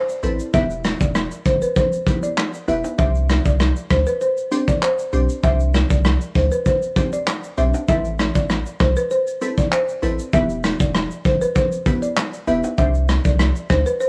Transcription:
Already playing: marimba C5
0.09 shaker
0.23 sub bass A1, synth pluck C4 E4 A4 B4, closed hi-hat, shaker
0.39 shaker
0.54 sub bass E1, synth pluck B3 E4 G4 B4, marimba E5, kick, shaker
0.70 shaker
0.84 cross-stick, closed hi-hat, shaker
1.00 sub bass E1, marimba D5, kick, shaker
1.15 cross-stick, shaker
1.31 shaker
1.45 sub bass G1, marimba C5, kick, closed hi-hat, shaker
1.62 marimba B4, shaker
1.76 marimba C5, kick, shaker
1.92 shaker
2.06 synth pluck B3 E4 G4 B4, kick, closed hi-hat, shaker
2.23 marimba D5, shaker
2.37 cross-stick, clap, shaker
2.54 shaker
2.68 sub bass E1, synth pluck B3 E4 G4 B4, marimba E5, closed hi-hat, shaker
2.84 high timbale, shaker
2.98 sub bass C2, synth pluck C4 D4 G4 C5, marimba E5, kick, shaker
3.15 shaker
3.29 cross-stick, closed hi-hat, shaker
3.45 sub bass C2, marimba D5, kick, shaker
3.60 cross-stick, shaker
3.76 shaker
3.90 sub bass D2, marimba C5, kick, cross-stick, closed hi-hat, shaker
4.07 marimba B4, shaker
4.21 marimba C5, shaker
4.37 shaker
4.51 synth pluck C4 D4 G4 C5, closed hi-hat, shaker
4.68 marimba D5, kick, shaker
4.82 marimba C5, clap, shaker
4.99 shaker
5.13 sub bass B1, synth pluck C4 D4 G4 C5, closed hi-hat, shaker
5.29 shaker
5.43 sub bass C2, synth pluck C4 D4 G4 C5, marimba E5, kick, shaker
5.60 shaker
5.74 cross-stick, closed hi-hat, shaker
5.90 sub bass C2, marimba D5, kick, shaker
6.05 cross-stick, shaker
6.21 shaker
6.35 sub bass D2, marimba C5, kick, closed hi-hat, shaker
6.52 marimba B4, shaker
6.66 marimba C5, kick, shaker
6.82 shaker
6.96 synth pluck C4 D4 G4 C5, kick, closed hi-hat, shaker
7.13 marimba D5, shaker
7.27 cross-stick, clap, shaker
7.43 shaker
7.57 sub bass B1, synth pluck C4 D4 G4 C5, marimba E5, closed hi-hat, shaker
7.74 high timbale, shaker
7.88 sub bass A1, synth pluck C4 E4 A4 B4, marimba E5, kick, shaker
8.05 shaker
8.19 cross-stick, closed hi-hat, shaker
8.35 sub bass A1, marimba D5, kick, shaker
8.49 cross-stick, shaker
8.66 shaker
8.80 sub bass C2, marimba C5, kick, cross-stick, closed hi-hat, shaker
8.96 marimba B4, shaker
9.11 marimba C5, shaker
9.27 shaker
9.41 synth pluck C4 E4 A4 B4, closed hi-hat, shaker
9.58 marimba D5, kick, shaker
9.72 marimba C5, clap, shaker
9.88 shaker
10.02 sub bass A1, synth pluck C4 E4 A4 B4, closed hi-hat, shaker
10.19 shaker
10.33 sub bass E1, synth pluck B3 E4 G4 B4, marimba E5, kick, shaker
10.50 shaker
10.64 cross-stick, closed hi-hat, shaker
10.80 sub bass E1, marimba D5, kick, shaker
10.94 cross-stick, shaker
11.11 shaker
11.25 sub bass G1, marimba C5, kick, closed hi-hat, shaker
11.41 marimba B4, shaker
11.56 marimba C5, kick, shaker
11.72 shaker
11.86 synth pluck B3 E4 G4 B4, kick, closed hi-hat, shaker
12.02 marimba D5, shaker
12.17 cross-stick, clap, shaker
12.33 shaker
12.47 sub bass E1, synth pluck B3 E4 G4 B4, marimba E5, closed hi-hat, shaker
12.64 high timbale, shaker
12.78 sub bass C2, synth pluck C4 D4 G4 C5, marimba E5, kick, shaker
12.94 shaker
13.09 cross-stick, closed hi-hat, shaker
13.25 sub bass C2, marimba D5, kick, shaker
13.39 cross-stick, shaker
13.56 shaker
13.70 sub bass D2, marimba C5, kick, cross-stick, closed hi-hat, shaker
13.86 marimba B4, shaker
14.01 marimba C5, shaker

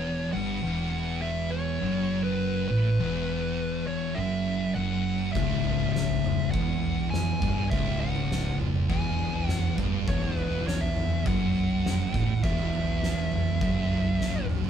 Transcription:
Already playing: fingered electric bass E1, distorted electric guitar E2, lead electric guitar C#5
0.33 fingered electric bass G1, distorted electric guitar G2, lead electric guitar F#5
0.63 fingered electric bass E1, distorted electric guitar E2
1.22 lead electric guitar E5
1.51 lead electric guitar C#5
1.81 fingered electric bass F#1, distorted electric guitar F#2
2.24 lead electric guitar B4
2.68 fingered electric bass A1, distorted electric guitar A2, lead electric guitar B4
2.99 fingered electric bass E1, distorted electric guitar E2
3.87 lead electric guitar C#5
4.15 fingered electric bass F#1, distorted electric guitar F#2, lead electric guitar E5
4.75 fingered electric bass F#1, distorted electric guitar F#2, lead electric guitar F#5
5.33 fingered electric bass C#1, distorted electric guitar C#2, lead electric guitar E5, kick, floor tom
5.50 floor tom
5.65 floor tom
5.80 floor tom
5.93 lead electric guitar E5, snare
6.10 floor tom
6.24 floor tom, mid tom
6.40 mid tom
6.51 fingered electric bass E1, distorted electric guitar E2, lead electric guitar F#5, kick, floor tom
7.10 lead electric guitar G#5, snare, mid tom
7.42 fingered electric bass G1, distorted electric guitar G2, kick, floor tom
7.70 fingered electric bass C#1, distorted electric guitar C#2, lead electric guitar E5, kick, floor tom
7.86 floor tom
8.01 lead electric guitar F#5, floor tom
8.16 floor tom
8.32 snare
8.45 floor tom
8.60 floor tom, mid tom
8.74 mid tom
8.89 fingered electric bass E1, distorted electric guitar E2, lead electric guitar G#5, kick, floor tom
9.19 floor tom
9.48 lead electric guitar F#5, snare, mid tom
9.78 fingered electric bass G1, distorted electric guitar G2, kick, floor tom, mid tom
10.08 fingered electric bass E1, distorted electric guitar E2, lead electric guitar C#5, kick, floor tom
10.22 lead electric guitar B4, floor tom
10.37 floor tom
10.52 floor tom
10.67 lead electric guitar C#5, snare
10.81 lead electric guitar E5, floor tom
10.97 floor tom, mid tom
11.12 mid tom
11.25 fingered electric bass F#1, distorted electric guitar F#2, lead electric guitar F#5, kick, floor tom
11.85 snare, mid tom
12.14 fingered electric bass A1, distorted electric guitar A2, kick, floor tom
12.43 fingered electric bass E1, distorted electric guitar E2, lead electric guitar E5, kick, floor tom
12.58 floor tom
12.73 floor tom
12.87 floor tom
13.04 snare
13.17 floor tom
13.32 floor tom, mid tom
13.46 mid tom
13.61 fingered electric bass F#1, distorted electric guitar F#2, kick, floor tom
13.90 floor tom
14.20 fingered electric bass F#1, distorted electric guitar F#2, snare
14.35 high tom
14.49 mid tom
14.64 floor tom

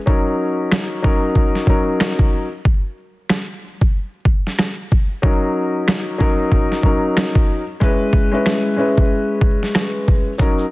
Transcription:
0.06 upright piano F#3 C#4 D#4 A#4, kick
0.71 cross-stick, snare
1.02 upright piano F#3 C#4 D#4 A#4, kick
1.35 kick
1.55 snare
1.67 upright piano F#3 C#4 D#4 A#4, kick
2.00 cross-stick, snare
2.19 kick
2.65 kick
3.30 cross-stick, snare
3.81 kick
4.25 kick
4.47 snare
4.59 cross-stick, snare
4.92 kick
5.22 upright piano F#3 C#4 D#4 A#4, kick
5.88 cross-stick, snare
6.18 upright piano F#3 C#4 D#4 A#4, kick
6.52 kick
6.72 snare
6.83 upright piano F#3 C#4 D#4 A#4, kick
7.17 cross-stick, snare
7.35 kick
7.80 upright piano G#3 C#4 E4 B4, kick
8.13 kick
8.31 upright piano G#3 C#4 E4 B4
8.46 cross-stick, snare
8.77 upright piano G#3 C#4 E4 B4
8.98 kick
9.41 kick
9.63 snare
9.75 cross-stick, snare
10.08 kick
10.38 upright piano F#3 C#4 D#4 A#4, kick, closed hi-hat, shaker
10.58 shaker

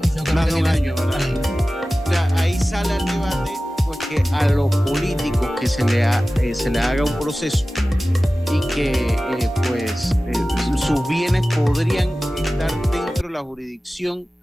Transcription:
Already playing: string machine A#3 D4 G4 A5
0.03 kick, open hi-hat, shaker
0.18 closed hi-hat, shaker
0.27 wobble bass C2, clap, shaker
0.42 kick, cross-stick, closed hi-hat
0.50 wobble bass F2, open hi-hat, shaker
0.65 cross-stick, closed hi-hat, shaker
0.73 string machine C4 D#4, kalimba D5, kick, shaker
0.97 tine electric piano C4 D#4 F4 G4 A#4, kalimba D5, open hi-hat, shaker
1.11 wobble bass F1, kalimba D5, closed hi-hat, claves, shaker
1.20 clap, shaker
1.36 kalimba D5, closed hi-hat
1.43 wobble bass C2, tine electric piano C4 D#4 F4 G4 A#4, kalimba D5, cross-stick, open hi-hat, claves, shaker
1.59 kalimba F5, kick, closed hi-hat, shaker
1.67 tine electric piano C4 D#4 F4 G4 A#4, closed hi-hat, shaker
1.83 cross-stick
1.91 kalimba F5, kick, open hi-hat, shaker
2.06 wobble bass F2, tine electric piano C4 D#4 F4 G4 A#4, closed hi-hat, shaker
2.14 clap, shaker
2.29 closed hi-hat
2.38 clap, open hi-hat, shaker
2.52 wobble bass A#1, closed hi-hat, shaker
2.61 string machine D4 F4, kick, shaker
2.84 tine electric piano C4 D4 F4 G4 A#4, kalimba A#5, open hi-hat, shaker
2.99 wobble bass A#1, kalimba G5, closed hi-hat, claves, shaker
3.08 kalimba G5, clap, shaker
3.23 closed hi-hat
3.31 wobble bass F1, tine electric piano C4 D4 F4 G4 A#4, open hi-hat, claves, shaker
3.46 kalimba A#5, closed hi-hat, shaker
3.55 kalimba A#5, closed hi-hat, shaker
3.78 kick, open hi-hat, shaker
3.93 closed hi-hat, shaker
4.02 clap, shaker
4.17 wobble bass F2, kick, cross-stick, closed hi-hat
4.25 open hi-hat, shaker
4.40 wobble bass G2, tine electric piano C4 D4 F4 G4 A#4, cross-stick, closed hi-hat, shaker
4.49 string machine A#3 A4, kalimba D5, kick, shaker
4.72 tine electric piano A#3 D4 F4 G4 A4, kalimba D5, open hi-hat, shaker
4.87 wobble bass G1, kalimba D5, closed hi-hat, claves, shaker
4.95 clap, shaker
5.10 kalimba D5, closed hi-hat
5.18 wobble bass D1, tine electric piano A#3 D4 F4 G4 A4, kalimba D5, cross-stick, open hi-hat, claves, shaker
5.34 kick, closed hi-hat, shaker
5.42 tine electric piano A#3 D4 F4 G4 A4, closed hi-hat, shaker
5.57 kalimba C5, cross-stick
5.65 kalimba C5, kick, open hi-hat, shaker
5.80 wobble bass G2, tine electric piano A#3 D4 F4 G4 A4, closed hi-hat, shaker
5.89 clap, shaker
6.04 closed hi-hat
6.12 clap, open hi-hat, shaker
6.27 wobble bass G1, closed hi-hat, shaker
6.36 string machine G4, kalimba A#4, kick, shaker
6.51 kalimba A#4
6.59 tine electric piano A#3 D4 F4 G4 A5, kalimba A#4, open hi-hat, shaker
6.74 wobble bass G1, closed hi-hat, claves, shaker
6.82 clap, shaker
6.98 closed hi-hat
7.06 wobble bass D1, tine electric piano A#3 D4 F4 G4 A4, open hi-hat, claves, shaker
7.21 closed hi-hat, shaker
7.30 closed hi-hat, shaker
7.53 kick, open hi-hat, shaker
7.68 closed hi-hat, shaker
7.76 wobble bass C2, clap, shaker
7.92 kick, cross-stick, closed hi-hat
8.00 wobble bass F2, open hi-hat, shaker
8.15 cross-stick, closed hi-hat, shaker
8.23 string machine C4 D#4, kalimba D5, kick, shaker
8.47 tine electric piano C4 D#4 F4 G4 A#4, kalimba D5, open hi-hat, shaker
8.62 wobble bass F1, kalimba D5, closed hi-hat, claves, shaker
8.70 clap, shaker
8.85 kalimba D5, closed hi-hat
8.94 wobble bass C2, tine electric piano C4 D#4 F4 G4 A#4, kalimba D5, cross-stick, open hi-hat, claves, shaker
9.09 kalimba F5, kick, closed hi-hat, shaker
9.17 tine electric piano C4 D#4 F4 G4 A#4, closed hi-hat, shaker
9.33 cross-stick
9.40 kalimba F5, kick, open hi-hat, shaker
9.56 wobble bass F2, tine electric piano C4 D#4 F4 G4 A#4, closed hi-hat, shaker
9.64 clap, shaker
9.79 closed hi-hat
9.87 clap, open hi-hat, shaker
10.03 wobble bass A#1, closed hi-hat, shaker
10.11 string machine D4 F4 G4, kick, shaker
10.34 tine electric piano C4 D4 F4 G4 A#4, kalimba A#5, open hi-hat, shaker
10.49 wobble bass A#1, kalimba G5, closed hi-hat, claves, shaker
10.58 clap, shaker
10.73 closed hi-hat
10.81 wobble bass F1, tine electric piano C4 D4 F4 G4 A#4, open hi-hat, claves, shaker
10.96 kalimba A#5, closed hi-hat, shaker
11.05 kalimba A#5, closed hi-hat, shaker
11.27 wobble bass A#2, kick, open hi-hat, shaker
11.42 closed hi-hat, claves, shaker
11.51 clap, shaker
11.67 kick, cross-stick, closed hi-hat
11.75 open hi-hat, shaker
11.90 wobble bass G1, tine electric piano C4 D4 F4 G4 A#4, cross-stick, closed hi-hat, shaker
11.98 string machine A#3 A4, kalimba D5, kick, shaker
12.22 tine electric piano A#3 D4 F4 G4 A4, kalimba D5, open hi-hat, shaker
12.37 wobble bass G1, kalimba D5, closed hi-hat, claves, shaker
12.45 clap, shaker
12.60 kalimba D5, closed hi-hat
12.69 wobble bass D1, tine electric piano A#3 D4 F4 G4 A4, kalimba D5, cross-stick, open hi-hat, claves, shaker
12.84 kick, closed hi-hat, shaker
12.92 tine electric piano A#3 D4 F4 G4 A4, closed hi-hat, shaker
13.07 kalimba C5, cross-stick
13.16 kalimba C5, kick, open hi-hat, shaker

